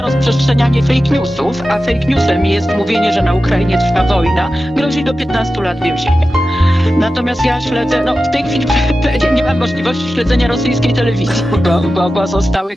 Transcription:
<<
  \new Staff \with { instrumentName = "Grand piano" } { \time 4/4 \key bes \minor \tempo 4 = 115 c''2 des''4 ees''4 | f''8.~ f''32 f''32 ees''8 f''4. f''8 ges''8 | bes''2 ges''4 ges''8 aes''8 | c'''2 a''4 ees''8 f''8~ |
f''8 aes''4 ees''2~ ees''8~ | ees''2. r4 | }
  \new Staff \with { instrumentName = "Vibraphone" } { \time 4/4 \key bes \minor << { r1 | r1 | r1 | r1 |
r1 | r2 r8 bes''8 aes''8 f''8 | } \\ { <aes' f'' c'''>1 | <ees' aes' ces'' f''>2 <d' aes' bes' f''>2 | <ees' bes' des'' ges''>1 | <ees' a' c'' f''>2~ <ees' a' c'' f''>8 <ees' a' c'' f''>4. |
<des' aes' c'' ees''>1 | <des' aes' c'' f''>1 | } >> }
  \new Staff \with { instrumentName = "Nylon-string guitar" } { \time 4/4 \key bes \minor << { <f aes c'>4 <f aes c'>4. <f aes c'>4. | <ces' ees' aes'>4 <ces' ees' aes'>4 <f aes d'>8 <f aes d'>4 <bes des' ges'>8~ | <bes des' ges'>4 <bes des' ges'>8 r8 <bes des' ges'>4 <bes des' ges'>4 | <c' ees' a'>8 r8 <c' ees' a'>4 r8 <c' ees' a'>4. |
<aes des' ees'>4. <aes des' ees'>4 <aes des' ees'>4 <aes des' ees'>8 | <aes des' ees'>4. <aes des' ees'>4 <aes des' ees'>4. | } \\ { des2 aes,2 | f2 bes,2 | ees2 bes,2 | f2 c2 |
bes,2 f2 | bes,2 f2 | } >> }
  \new Staff \with { instrumentName = "Upright bass" } { \clef bass \time 4/4 \key bes \minor des,8 des,4. aes,,4. des,8 | f,8 f,4. bes,,4. bes,,8 | ees,8 ees,4. bes,,4. ees,8 | f,8 f,4. c,4. f,8 |
bes,,8 bes,,4. f,4. bes,,8 | bes,,8 bes,,4. f,4. bes,,8 | }
>>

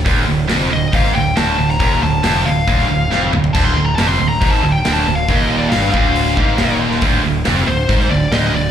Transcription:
<<
  \new Staff \with { instrumentName = "Lead electric guitar" } { \time 4/4 \key d \phrygian \tempo 4 = 138 r4. ees''8 f''8 g''8 a''8. bes''16~ | bes''8 a''4 f''2 r8 | a''16 c'''8 bes''16 a''16 c'''8 bes''8 a''8 g''8 a''8 f''16~ | f''16 ees''8 d''16 f''8 f''2 r8 |
r4. c''4 d''8 ees''8 d''8 | }
  \new Staff \with { instrumentName = "Distorted electric guitar" } { \clef bass \time 4/4 \key d \phrygian d,8 d,8 f,8 d,8 gis,8 d,8 d,8 d,8 | ees,8 d,8 f,8 d,8 d,8 d,8 f,8 d,8 | d,8 d,8 f,8 d,8 gis,8 d,8 d,8 d,8 | ees,4 g,8 d,4 gis,8 ees,4 |
d,8 d,8 f,8 d,8 gis,8 d,8 d,8 d,8 | }
  \new Staff \with { instrumentName = "Distorted electric guitar" } { \clef bass \time 4/4 \key d \phrygian d,8 d,8 f,8 d,8 gis,8 d,8 d,8 d,8 | ees,8 d,8 f,8 d,8 d,8 d,8 f,8 d,8 | d,8 d,8 f,8 d,8 gis,8 d,8 d,8 d,8 | ees,4 g,8 d,4 gis,8 ees,4 |
d,8 d,8 f,8 d,8 gis,8 d,8 d,8 d,8 | }
  \new Staff \with { instrumentName = "Distorted electric guitar" } { \clef bass \time 4/4 \key d \phrygian r1 | r1 | d,8 d,8 f,8 d,8 gis,8 d,8 d,8 d,8 | ees,4 g,8 d,4 gis,8 ees,4 |
d,8 d,8 f,8 d,8 gis,8 d,8 d,8 d,8 | }
  \new Staff \with { instrumentName = "Picked electric bass" } { \clef bass \time 4/4 \key d \phrygian d,,8 d,,8 f,,8 d,,8 gis,,8 d,,8 d,,8 d,,8 | ees,,8 d,,8 f,,8 d,,8 d,,8 d,,8 f,,8 d,,8 | d,,8 d,,8 f,,8 d,,8 gis,,8 d,,8 d,,8 d,,8 | ees,,4 g,,8 d,,4 gis,,8 ees,,4 |
d,,8 d,,8 f,,8 d,,8 gis,,8 d,,8 d,,8 d,,8 | }
  \new DrumStaff \with { instrumentName = "Drums" } \drummode { \time 4/4 <hho bd>4 <hho sn>4 <hho bd>16 sn8. <hho sn>8. sn16 | <hho bd>4 <hho sn>4 <hho bd>16 sn8. sn8 toml16 tomfh16 | <cymc bd>4 <hho sn>4 <hho bd>16 sn8. <hho sn>4 | <hho bd>4 <hho sn>8 bd8 hho16 sn16 bd8 <hho sn>8. sn16 |
<hho bd>4 <hho sn>4 <hho bd>16 sn8. <hho sn>4 | }
>>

